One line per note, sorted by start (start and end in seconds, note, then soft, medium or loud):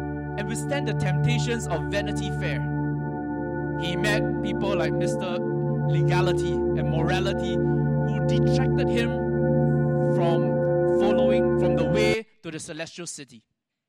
0.00 12.14 D2 medium
0.00 12.14 D3 medium
0.00 4.03 D4 medium
0.00 4.29 A4 medium
0.00 4.80 D5 medium
0.19 12.14 A#3 medium
2.55 12.14 F4 medium
2.62 12.14 C5 medium